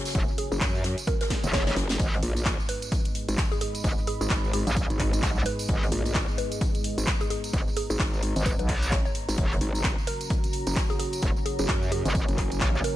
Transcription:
Already playing: analog synth pad C#4 F#4 A#4, ambient pad F#4 C#5 G#5 A#5
0.05 snare, closed hi-hat, tambourine
0.10 snare, closed hi-hat
0.15 wobble bass F#1, kick, closed hi-hat
0.28 tambourine
0.38 synth pluck G#4, closed hi-hat, open hi-hat
0.52 wobble bass F#1, synth pluck G#4, tambourine
0.61 wobble bass F#2, kick, snare, clap, closed hi-hat, tambourine
0.75 tambourine
0.84 snare, closed hi-hat, open hi-hat
0.98 closed hi-hat, tambourine
1.07 synth pluck A#4, kick, closed hi-hat, tambourine, swell
1.21 synth pluck A#4, snare, closed hi-hat, tambourine
1.30 kick, snare, closed hi-hat, open hi-hat
1.43 wobble bass F#1, closed hi-hat, tambourine
1.53 synth pluck C#5, kick, snare, clap, closed hi-hat, tambourine
1.67 synth pluck C#5, snare, closed hi-hat, tambourine
1.76 wobble bass F#1, snare, closed hi-hat, open hi-hat
1.89 snare, closed hi-hat, open hi-hat, tambourine
1.99 wobble bass G#1, analog synth pad G#3 G#4 B4 D#5, ambient pad G#4, kick, closed hi-hat, tambourine
2.13 snare, tambourine
2.23 wobble bass A#1, closed hi-hat, open hi-hat
2.36 closed hi-hat, tambourine
2.43 ambient pad D#5, kick, snare, clap, closed hi-hat, tambourine
2.60 tambourine
2.69 synth pluck B4, closed hi-hat, open hi-hat
2.82 closed hi-hat, tambourine
2.87 ambient pad B5
2.92 kick, closed hi-hat, tambourine
3.05 closed hi-hat, tambourine
3.15 closed hi-hat, open hi-hat
3.28 wobble bass G#1, closed hi-hat, tambourine
3.38 kick, snare, clap, closed hi-hat, tambourine
3.51 synth pluck G#4, closed hi-hat, tambourine
3.61 synth pluck G#4, closed hi-hat, open hi-hat
3.75 closed hi-hat, tambourine
3.84 wobble bass G#1, kick, closed hi-hat, tambourine
3.98 tambourine
4.07 synth pluck G#4, closed hi-hat, open hi-hat
4.21 wobble bass G#1, synth pluck G#4, tambourine
4.30 wobble bass G#1, kick, snare, clap, closed hi-hat, tambourine
4.44 tambourine
4.53 synth pluck G#4, closed hi-hat, open hi-hat
4.67 wobble bass A#1, closed hi-hat, tambourine
4.77 kick, closed hi-hat, tambourine
4.90 wobble bass G#1, closed hi-hat, tambourine
4.99 kick, clap, closed hi-hat, open hi-hat
5.13 closed hi-hat, tambourine
5.22 wobble bass B1, kick, snare, clap, closed hi-hat, tambourine
5.35 tambourine
5.46 synth pluck B4, closed hi-hat, open hi-hat
5.59 closed hi-hat, open hi-hat, tambourine
5.68 wobble bass G#1, kick, closed hi-hat, tambourine
5.82 snare, tambourine
5.91 wobble bass A#1, closed hi-hat, open hi-hat
6.05 closed hi-hat, tambourine
6.14 kick, snare, clap, closed hi-hat, tambourine
6.28 tambourine
6.38 synth pluck B4, ambient pad A#5, closed hi-hat, open hi-hat
6.52 closed hi-hat, tambourine
6.61 kick, closed hi-hat, tambourine
6.75 closed hi-hat, tambourine
6.84 closed hi-hat, open hi-hat
6.98 wobble bass G#1, closed hi-hat, tambourine
7.07 kick, snare, clap, closed hi-hat, tambourine
7.21 synth pluck G#4, closed hi-hat, tambourine
7.30 synth pluck G#4, closed hi-hat, open hi-hat
7.44 closed hi-hat, tambourine
7.53 wobble bass G#1, kick, closed hi-hat, tambourine
7.68 tambourine
7.77 synth pluck G#4, closed hi-hat, open hi-hat
7.90 wobble bass G#1, synth pluck G#4, tambourine
7.99 wobble bass G#1, kick, snare, clap, closed hi-hat, tambourine
8.13 tambourine
8.22 closed hi-hat, open hi-hat
8.36 wobble bass G#1, closed hi-hat, tambourine
8.46 synth pluck B4, kick, closed hi-hat, tambourine
8.59 wobble bass B1, synth pluck B4, closed hi-hat, tambourine
8.68 kick, clap, closed hi-hat, open hi-hat
8.82 closed hi-hat, tambourine
8.92 synth pluck C#5, kick, snare, clap, closed hi-hat, tambourine
9.05 synth pluck C#5, tambourine
9.15 closed hi-hat, open hi-hat
9.29 wobble bass G#1, closed hi-hat, open hi-hat, tambourine
9.37 wobble bass F#1, analog synth pad C#4 F#4 A#4, ambient pad F#4, kick, closed hi-hat, tambourine
9.51 ambient pad C#5, snare, tambourine
9.61 wobble bass G#1, closed hi-hat, open hi-hat
9.75 closed hi-hat, tambourine
9.84 kick, snare, clap, closed hi-hat, tambourine
9.98 tambourine
10.07 synth pluck A#4, closed hi-hat, open hi-hat
10.21 closed hi-hat, tambourine
10.30 kick, closed hi-hat, tambourine
10.44 ambient pad G#5, closed hi-hat, tambourine
10.53 closed hi-hat, open hi-hat
10.67 wobble bass F#1, closed hi-hat, tambourine
10.76 kick, snare, clap, closed hi-hat, tambourine
10.90 synth pluck G#4, closed hi-hat, tambourine
10.99 synth pluck G#4, closed hi-hat, open hi-hat
11.13 closed hi-hat, tambourine
11.22 wobble bass F#1, kick, closed hi-hat, tambourine
11.36 tambourine
11.46 synth pluck G#4, closed hi-hat, open hi-hat
11.59 wobble bass F#1, synth pluck G#4, tambourine
11.68 wobble bass F#2, kick, snare, clap, closed hi-hat
11.82 tambourine
11.92 synth pluck G#4, closed hi-hat, open hi-hat
12.05 wobble bass G#1, closed hi-hat, tambourine
12.15 kick, closed hi-hat, tambourine
12.28 wobble bass F#1, closed hi-hat, tambourine
12.38 kick, clap, closed hi-hat, open hi-hat
12.51 closed hi-hat, tambourine
12.60 wobble bass A#1, kick, snare, clap, closed hi-hat, tambourine
12.75 tambourine
12.84 synth pluck A#4, closed hi-hat, open hi-hat

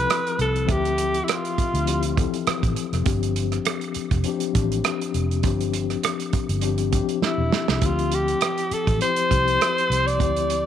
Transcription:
Already playing: tine electric piano F3 C4 E4 G4 A4, alto saxophone B4
0.10 cross-stick, closed hi-hat
0.27 closed hi-hat
0.39 fingered electric bass C2, alto saxophone A4, closed hi-hat
0.56 closed hi-hat
0.65 fingered electric bass D2, tine electric piano F3 C4 E5, kick, closed hi-hat
0.70 tine electric piano G4, alto saxophone G4
0.85 closed hi-hat
0.98 closed hi-hat
1.14 closed hi-hat
1.24 alto saxophone E4
1.28 alto saxophone F4, cross-stick, closed hi-hat
1.45 closed hi-hat
1.58 muted fingered electric bass stroke, kick, closed hi-hat
1.74 fingered electric bass D2, closed hi-hat
1.85 tine electric piano F3 C4 E4 G4, closed hi-hat
2.03 closed hi-hat
2.15 tine electric piano E3 C4 E4 A4, kick, closed hi-hat
2.22 tine electric piano F3
2.34 closed hi-hat
2.47 muted fingered electric bass stroke, cross-stick, closed hi-hat
2.63 fingered electric bass A1, kick, closed hi-hat
2.76 closed hi-hat
2.93 fingered electric bass F1, cross-stick, closed hi-hat
3.04 fingered electric bass G1, tine electric piano F3 C4 D4 G4, kick, closed hi-hat
3.23 closed hi-hat
3.36 closed hi-hat
3.52 cross-stick, closed hi-hat
3.65 cross-stick, closed hi-hat
3.81 closed hi-hat
3.94 muted fingered electric bass stroke, closed hi-hat
4.11 fingered electric bass F1, kick, closed hi-hat
4.23 tine electric piano F3 C4 D4, closed hi-hat
4.28 tine electric piano G4
4.40 closed hi-hat
4.53 fingered electric bass A1, tine electric piano F3 C4 D4, kick, closed hi-hat
4.57 tine electric piano G4
4.72 closed hi-hat
4.84 cross-stick, closed hi-hat
5.02 closed hi-hat
5.14 fingered electric bass F1, closed hi-hat
5.31 closed hi-hat
5.43 fingered electric bass G1, tine electric piano F3 C4 D4 G4, kick, closed hi-hat
5.61 closed hi-hat
5.74 closed hi-hat
5.90 cross-stick, closed hi-hat
6.03 cross-stick, closed hi-hat
6.20 closed hi-hat
6.33 muted fingered electric bass stroke, kick, closed hi-hat
6.49 fingered electric bass G1, closed hi-hat
6.61 tine electric piano F3 C4 D4, closed hi-hat
6.65 tine electric piano G4
6.78 closed hi-hat
6.91 tine electric piano F3 C4 D4 G4, kick, closed hi-hat
7.09 closed hi-hat
7.22 muted fingered electric bass stroke, snare
7.26 alto saxophone E4
7.38 fingered electric bass E1
7.53 snare
7.68 fingered electric bass C2, snare
7.81 fingered electric bass D2, tine electric piano F3 C4 E4 G4, kick, closed hi-hat
7.86 alto saxophone F4
7.99 closed hi-hat
8.12 alto saxophone G4, closed hi-hat
8.28 closed hi-hat
8.41 cross-stick, closed hi-hat
8.58 closed hi-hat
8.71 alto saxophone A4, muted fingered electric bass stroke, closed hi-hat
8.87 fingered electric bass A1, kick, closed hi-hat
8.99 tine electric piano F3 C4 E4 G4, alto saxophone C5, closed hi-hat
9.16 closed hi-hat
9.29 fingered electric bass C2, tine electric piano F3 C4 E4 G4, kick, closed hi-hat
9.48 closed hi-hat
9.61 cross-stick, closed hi-hat
9.78 closed hi-hat
9.90 fingered electric bass C2, closed hi-hat
10.07 alto saxophone D5, closed hi-hat
10.18 fingered electric bass D2, tine electric piano F3 C4 E4 G4, kick, closed hi-hat
10.36 closed hi-hat
10.50 closed hi-hat

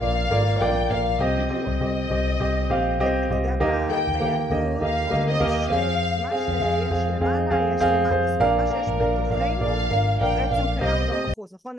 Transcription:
Already playing: grand piano A#2
0.00 picked electric bass A#1, grand piano A#3 F4 D5, violin section F5
0.30 picked electric bass G#1, grand piano A#3 F4 D5
0.60 picked electric bass A#1, grand piano A#3 F4 D5, violin section G5
0.90 picked electric bass A#1, grand piano A#3 F4 D5, violin section F5
1.20 picked electric bass C2, grand piano C3 C4 G4 D#5, violin section D#5
1.50 grand piano C4 G4 D#5, violin section D#5
1.67 picked electric bass C2
1.80 picked electric bass C2, grand piano C4 G4 D#5
2.10 picked electric bass C2, grand piano C4 G4 D#5
2.40 picked electric bass C2, grand piano C4 G4 D#5
2.70 picked electric bass A#1, grand piano C4 G4 F5
3.00 picked electric bass C2, grand piano C4 G4 D#5
3.30 picked electric bass C2, grand piano C4 G4 D#5
3.60 picked electric bass D#2, grand piano D#3 A#3 G4 D#5
3.90 grand piano A#3 G4 D#5, violin section G5
4.07 picked electric bass D#2
4.20 picked electric bass D#2, grand piano A#3 G4 F5
4.50 picked electric bass D#2, grand piano A#3 G4 D#5
4.81 picked electric bass D#2, grand piano A#3 G4 D#5, violin section F5
5.10 picked electric bass D2, grand piano A#3 G4 D#5
5.29 violin section D#5
5.40 picked electric bass D#2, grand piano A#3 G4 A#4
5.71 picked electric bass F2, grand piano C4 G#4 F5, violin section F5
6.31 grand piano C4 G#4 F5, violin section F5
6.48 picked electric bass F2
6.60 picked electric bass F2, grand piano C4 G#4 F5
6.91 picked electric bass F2, grand piano C4 G#4 F5
7.21 picked electric bass F2, grand piano C4 G#4 F5
7.50 picked electric bass F2, grand piano C4 G#4 F5
7.80 picked electric bass F2, grand piano C4 G#4 F5
8.10 picked electric bass F2, grand piano C4 G#4 C5
8.40 picked electric bass A#1, grand piano A#2 D4 A#4 F5
8.70 grand piano D4 A#4 F5, violin section A#4
8.87 picked electric bass A#1
9.00 picked electric bass A#1, grand piano D4 A#4 F5
9.30 picked electric bass A#1, grand piano D4 A#4 F5, violin section F5
9.60 picked electric bass A#1, grand piano D4 A#4 D5, violin section F5
9.90 picked electric bass G#1, grand piano D4 A#4 F5
10.20 picked electric bass A#1, grand piano D4 A#4 F5, violin section G5
10.50 picked electric bass A#1, grand piano D4 A#4 F5, violin section F5
10.81 picked electric bass C2, grand piano C3 C4 G4 D#5, violin section D#5
11.11 grand piano C4 G4 D#5, violin section D#5
11.28 picked electric bass C2

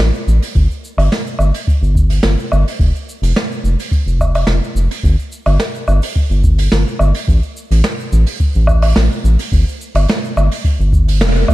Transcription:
0.00 analog synth bass A1, shaker
0.14 shaker
0.27 analog synth bass A1, shaker
0.42 open hi-hat, shaker
0.55 analog synth bass G1, kick, open hi-hat, shaker
0.71 shaker
0.84 shaker
0.98 analog synth bass G1, open hi-hat, low woodblock, shaker
1.12 snare, open hi-hat, shaker
1.27 shaker
1.39 analog synth bass G1, low woodblock, shaker
1.54 open hi-hat, shaker
1.67 kick, open hi-hat, shaker
1.82 analog synth bass G1, shaker
1.95 kick, shaker
2.10 open hi-hat, shaker
2.23 analog synth bass G1, snare, open hi-hat, shaker
2.39 shaker
2.52 analog synth bass G1, low woodblock, shaker
2.68 open hi-hat, shaker
2.79 analog synth bass F1, kick, open hi-hat, shaker
2.95 shaker
3.09 shaker
3.22 analog synth bass F1, open hi-hat, shaker
3.36 snare, shaker
3.52 shaker
3.64 analog synth bass F1, shaker
3.79 open hi-hat, shaker
3.91 kick, open hi-hat, shaker
4.06 analog synth bass F1, shaker
4.20 kick, low woodblock, shaker
4.35 open hi-hat, low woodblock, shaker
4.47 analog synth bass F1, snare, shaker
4.64 shaker
4.75 analog synth bass F1, shaker
4.91 open hi-hat, shaker
5.03 analog synth bass G1, kick, open hi-hat, shaker
5.19 shaker
5.32 shaker
5.46 analog synth bass G1, open hi-hat, low woodblock, shaker
5.59 snare, open hi-hat, shaker
5.75 shaker
5.88 analog synth bass G1, low woodblock, shaker
6.02 open hi-hat, shaker
6.15 kick, open hi-hat, shaker
6.30 analog synth bass G1, shaker
6.44 kick, shaker
6.58 open hi-hat, shaker
6.72 analog synth bass G1, snare, open hi-hat, shaker
6.88 shaker
6.99 analog synth bass G1, low woodblock, shaker
7.14 open hi-hat, shaker
7.28 analog synth bass A1, kick, open hi-hat, shaker
7.43 shaker
7.57 shaker
7.71 analog synth bass A1, open hi-hat, shaker
7.84 snare, open hi-hat, shaker
8.00 shaker
8.12 analog synth bass A1, shaker
8.26 open hi-hat, shaker
8.40 kick, open hi-hat, shaker
8.54 analog synth bass A1, shaker
8.67 kick, low woodblock, shaker
8.82 open hi-hat, low woodblock, shaker
8.96 analog synth bass A1, snare, open hi-hat, shaker
9.12 shaker
9.24 analog synth bass A1, shaker
9.39 open hi-hat, shaker
9.52 analog synth bass G1, kick, open hi-hat, shaker
9.68 shaker
9.81 shaker
9.95 analog synth bass G1, open hi-hat, low woodblock, shaker
10.08 snare, open hi-hat, shaker
10.24 shaker
10.37 analog synth bass G1, low woodblock, shaker
10.51 open hi-hat, shaker
10.64 kick, open hi-hat, shaker
10.80 analog synth bass G1, shaker
10.93 kick, shaker
11.08 open hi-hat, shaker
11.21 analog synth bass F1, snare, open hi-hat, shaker
11.35 shaker
11.48 analog synth bass D2, kick, low woodblock, shaker

